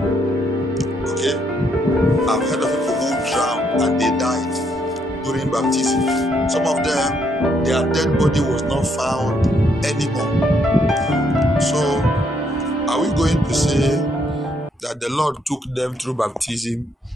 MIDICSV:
0, 0, Header, 1, 3, 480
1, 0, Start_track
1, 0, Tempo, 917431
1, 26, Time_signature, 4, 2, 24, 8
1, 7685, End_track
2, 0, Start_track
2, 0, Title_t, "Grand piano"
2, 0, Program_c, 0, 0
2, 0, Control_c, 0, 64, 127
2, 2, Note_on_c, 0, 43, 51
2, 8, Note_on_c, 0, 55, 49
2, 18, Note_on_c, 0, 58, 48
2, 19, Note_on_c, 0, 60, 48
2, 25, Note_on_c, 0, 65, 46
2, 30, Note_on_c, 0, 69, 56
2, 33, Control_c, 0, 64, 0
2, 120, Control_c, 0, 64, 127
2, 542, Note_on_c, 0, 70, 68
2, 660, Note_on_c, 0, 62, 51
2, 687, Note_off_c, 0, 70, 0
2, 772, Note_off_c, 0, 65, 0
2, 780, Note_on_c, 0, 65, 83
2, 829, Note_off_c, 0, 62, 0
2, 882, Note_off_c, 0, 65, 0
2, 899, Note_off_c, 0, 69, 0
2, 907, Note_on_c, 0, 69, 72
2, 955, Note_on_c, 0, 48, 54
2, 960, Note_off_c, 0, 55, 0
2, 968, Note_on_c, 0, 55, 49
2, 969, Note_off_c, 0, 58, 0
2, 977, Note_on_c, 0, 58, 48
2, 979, Note_off_c, 0, 43, 0
2, 984, Note_off_c, 0, 69, 0
2, 988, Note_off_c, 0, 60, 0
2, 991, Note_on_c, 0, 62, 49
2, 996, Control_c, 0, 64, 0
2, 996, Note_on_c, 0, 64, 49
2, 1008, Note_on_c, 0, 69, 59
2, 1028, Note_on_c, 0, 70, 74
2, 1088, Control_c, 0, 64, 127
2, 1141, Note_on_c, 0, 71, 75
2, 1171, Note_off_c, 0, 70, 0
2, 1258, Note_on_c, 0, 72, 85
2, 1310, Note_off_c, 0, 71, 0
2, 1362, Note_off_c, 0, 72, 0
2, 1385, Note_on_c, 0, 74, 72
2, 1464, Note_off_c, 0, 74, 0
2, 1504, Note_on_c, 0, 76, 72
2, 1629, Note_on_c, 0, 77, 77
2, 1650, Note_off_c, 0, 76, 0
2, 1738, Note_on_c, 0, 79, 96
2, 1796, Note_off_c, 0, 77, 0
2, 1843, Note_off_c, 0, 79, 0
2, 1870, Note_on_c, 0, 76, 79
2, 1938, Note_off_c, 0, 48, 0
2, 1944, Note_off_c, 0, 55, 0
2, 1944, Note_off_c, 0, 62, 0
2, 1947, Note_on_c, 0, 41, 53
2, 1948, Note_off_c, 0, 76, 0
2, 1949, Note_off_c, 0, 58, 0
2, 1950, Note_off_c, 0, 69, 0
2, 1952, Note_on_c, 0, 48, 52
2, 1952, Note_on_c, 0, 62, 51
2, 1954, Note_on_c, 0, 55, 52
2, 1957, Note_on_c, 0, 69, 60
2, 1958, Note_off_c, 0, 64, 0
2, 1961, Control_c, 0, 64, 0
2, 1990, Note_on_c, 0, 77, 72
2, 2041, Control_c, 0, 64, 127
2, 2105, Note_on_c, 0, 81, 89
2, 2134, Note_off_c, 0, 77, 0
2, 2210, Note_off_c, 0, 81, 0
2, 2909, Note_off_c, 0, 48, 0
2, 2917, Note_on_c, 0, 48, 43
2, 2918, Note_on_c, 0, 53, 40
2, 2930, Note_on_c, 0, 60, 38
2, 2931, Note_on_c, 0, 67, 47
2, 2950, Note_on_c, 0, 81, 75
2, 3066, Note_on_c, 0, 79, 88
2, 3096, Note_off_c, 0, 81, 0
2, 3179, Note_on_c, 0, 77, 84
2, 3236, Note_off_c, 0, 79, 0
2, 3286, Note_off_c, 0, 77, 0
2, 3306, Note_on_c, 0, 76, 77
2, 3387, Note_off_c, 0, 76, 0
2, 3422, Note_on_c, 0, 74, 77
2, 3544, Note_on_c, 0, 77, 80
2, 3571, Note_off_c, 0, 74, 0
2, 3647, Note_on_c, 0, 79, 96
2, 3715, Note_off_c, 0, 77, 0
2, 3760, Note_off_c, 0, 79, 0
2, 3775, Note_on_c, 0, 76, 76
2, 3862, Note_off_c, 0, 76, 0
2, 3871, Note_on_c, 0, 40, 58
2, 3872, Note_off_c, 0, 55, 0
2, 3875, Note_off_c, 0, 41, 0
2, 3876, Note_on_c, 0, 52, 54
2, 3878, Note_off_c, 0, 62, 0
2, 3879, Note_off_c, 0, 48, 0
2, 3879, Note_off_c, 0, 53, 0
2, 3880, Note_off_c, 0, 69, 0
2, 3880, Note_on_c, 0, 55, 54
2, 3885, Note_off_c, 0, 60, 0
2, 3886, Note_off_c, 0, 67, 0
2, 3887, Control_c, 0, 64, 0
2, 3890, Note_on_c, 0, 62, 54
2, 3891, Note_on_c, 0, 70, 62
2, 3896, Note_on_c, 0, 74, 78
2, 3975, Control_c, 0, 64, 127
2, 4021, Note_on_c, 0, 67, 55
2, 4048, Note_off_c, 0, 74, 0
2, 4130, Note_off_c, 0, 70, 0
2, 4138, Note_on_c, 0, 70, 75
2, 4193, Note_off_c, 0, 67, 0
2, 4245, Note_off_c, 0, 70, 0
2, 4254, Note_on_c, 0, 72, 68
2, 4808, Note_on_c, 0, 45, 53
2, 4818, Note_on_c, 0, 64, 49
2, 4830, Note_off_c, 0, 55, 0
2, 4834, Note_off_c, 0, 40, 0
2, 4837, Note_off_c, 0, 52, 0
2, 4838, Note_on_c, 0, 55, 48
2, 4844, Note_off_c, 0, 62, 0
2, 4844, Control_c, 0, 64, 0
2, 4851, Note_on_c, 0, 65, 48
2, 4866, Note_on_c, 0, 73, 65
2, 4945, Control_c, 0, 64, 127
2, 4967, Note_off_c, 0, 72, 0
2, 5323, Note_off_c, 0, 73, 0
2, 5331, Note_on_c, 0, 73, 80
2, 5452, Note_on_c, 0, 74, 87
2, 5484, Note_off_c, 0, 73, 0
2, 5567, Note_on_c, 0, 76, 89
2, 5627, Note_off_c, 0, 74, 0
2, 5678, Note_off_c, 0, 76, 0
2, 5698, Note_on_c, 0, 79, 106
2, 5780, Note_off_c, 0, 45, 0
2, 5781, Note_off_c, 0, 79, 0
2, 5786, Note_off_c, 0, 64, 0
2, 5795, Note_off_c, 0, 55, 0
2, 5798, Note_on_c, 0, 38, 57
2, 5798, Note_on_c, 0, 50, 51
2, 5799, Note_on_c, 0, 53, 52
2, 5801, Note_on_c, 0, 60, 51
2, 5802, Note_off_c, 0, 65, 0
2, 5803, Control_c, 0, 64, 0
2, 5818, Note_on_c, 0, 77, 85
2, 5901, Control_c, 0, 64, 127
2, 5939, Note_on_c, 0, 76, 89
2, 5967, Note_off_c, 0, 77, 0
2, 6047, Note_on_c, 0, 74, 79
2, 6110, Note_off_c, 0, 76, 0
2, 6157, Note_off_c, 0, 74, 0
2, 6179, Note_on_c, 0, 72, 74
2, 6261, Note_off_c, 0, 72, 0
2, 6297, Note_on_c, 0, 71, 82
2, 6488, Note_off_c, 0, 71, 0
2, 7070, Note_off_c, 0, 50, 0
2, 7076, Note_on_c, 0, 74, 51
2, 7078, Note_on_c, 0, 50, 50
2, 7081, Note_on_c, 0, 52, 44
2, 7086, Note_on_c, 0, 62, 44
2, 7093, Note_on_c, 0, 69, 52
2, 7231, Note_on_c, 0, 76, 50
2, 7325, Note_off_c, 0, 74, 0
2, 7398, Note_on_c, 0, 77, 49
2, 7540, Note_off_c, 0, 76, 0
2, 7556, Note_on_c, 0, 79, 57
2, 7645, Note_off_c, 0, 77, 0
2, 7685, Note_off_c, 0, 38, 0
2, 7685, Note_off_c, 0, 50, 0
2, 7685, Note_off_c, 0, 52, 0
2, 7685, Note_off_c, 0, 53, 0
2, 7685, Note_off_c, 0, 60, 0
2, 7685, Note_off_c, 0, 62, 0
2, 7685, Note_off_c, 0, 69, 0
2, 7685, Note_off_c, 0, 79, 0
2, 7685, End_track
3, 0, Start_track
3, 0, Title_t, "String section"
3, 0, Program_c, 1, 48
3, 0, Note_on_c, 1, 48, 64
3, 24, Note_on_c, 1, 53, 71
3, 25, Note_on_c, 1, 58, 64
3, 25, Note_on_c, 1, 67, 68
3, 25, Note_on_c, 1, 69, 77
3, 980, Note_off_c, 1, 53, 0
3, 981, Note_off_c, 1, 67, 0
3, 983, Note_on_c, 1, 52, 65
3, 986, Note_on_c, 1, 62, 65
3, 1936, Note_off_c, 1, 58, 0
3, 1938, Note_off_c, 1, 48, 0
3, 1942, Note_off_c, 1, 52, 0
3, 1943, Note_on_c, 1, 53, 69
3, 1946, Note_on_c, 1, 67, 63
3, 3854, Note_off_c, 1, 53, 0
3, 3856, Note_off_c, 1, 62, 0
3, 3858, Note_off_c, 1, 69, 0
3, 3871, Note_on_c, 1, 52, 78
3, 3871, Note_on_c, 1, 62, 66
3, 4824, Note_off_c, 1, 52, 0
3, 4824, Note_off_c, 1, 62, 0
3, 4829, Note_on_c, 1, 69, 81
3, 4831, Note_on_c, 1, 61, 67
3, 5770, Note_off_c, 1, 67, 0
3, 5782, Note_off_c, 1, 61, 0
3, 5782, Note_off_c, 1, 69, 0
3, 5793, Note_on_c, 1, 62, 68
3, 5794, Note_on_c, 1, 64, 72
3, 5795, Note_on_c, 1, 60, 85
3, 6742, Note_off_c, 1, 64, 0
3, 6757, Note_on_c, 1, 69, 69
3, 7685, Note_off_c, 1, 60, 0
3, 7685, Note_off_c, 1, 62, 0
3, 7685, Note_off_c, 1, 69, 0
3, 7685, End_track
0, 0, End_of_file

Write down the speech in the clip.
Okay? I've heard of people who drowned and they died during baptism. Some of them, their dead body was not found anymore. So, are we going to say that the Lord took them through baptism,